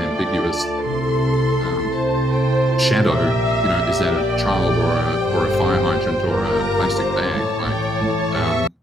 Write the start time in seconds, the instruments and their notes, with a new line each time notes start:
Already playing: double bass section D2, cello section D3, harp D3 A3 A4, bassoon F3, french horn section A3 F4, clarinet F4, violin section D5 F5, viola section D5, oboe A5, flute D6
0.11 bassoon A3, harp F4, violin section G5
0.48 bassoon A3, harp D4, violin section A5
0.84 double bass section C2, cello section C3, harp C3, clarinet E4, french horn section E4, viola section A4, violin section A4 C6, oboe A5, flute C6
1.22 harp C4
1.59 harp E4
1.95 double bass section C2, cello section C3, clarinet E4, harp A4, viola section C5, violin section C5 A5, oboe A5
2.32 harp E4, clarinet A4, violin section G5
2.70 harp C4, clarinet F4, violin section A5
3.07 double bass section A#1, cello section A#2, harp A#2, bassoon G3, french horn section A#3 G4, clarinet G4, violin section E5 G5, viola section E5, oboe A#5, flute D6
3.45 harp A#3, violin section F5
3.81 harp G4, violin section G5
4.18 double bass section A#1, cello section A#2, bassoon A#3, harp A#4, violin section D5, viola section D5, oboe G5
4.54 bassoon A3, harp G4
4.89 bassoon G3, harp D4
5.23 double bass section G1, harp G2, cello section G2, bassoon G3, clarinet A4, violin section C5, viola section C5
5.60 harp D3, clarinet G4
5.95 clarinet F4, harp G4
6.28 double bass section G1, cello section G2, bassoon A#3, violin section A#4 A#5, viola section A#4, harp A#4, flute D6
6.65 harp G4
6.98 harp D4, violin section C5, viola section C5
7.31 double bass section A1, harp A2, cello section A2, bassoon A3, clarinet E4, violin section C#5 A5, viola section C#5, oboe A5
7.65 double bass section A1, cello section A2, harp E3, violin section G5
8.00 double bass section A1, cello section A2, french horn section A3 E4, violin section A5
8.34 double bass section A1, cello section A2, bassoon E3, clarinet G4, harp A4, violin section E5 C#6, viola section E5, oboe A5, flute C#6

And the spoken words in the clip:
ambiguous um, shadow you know is that a child or a or a fire hydrant or a plastic bag? Like um,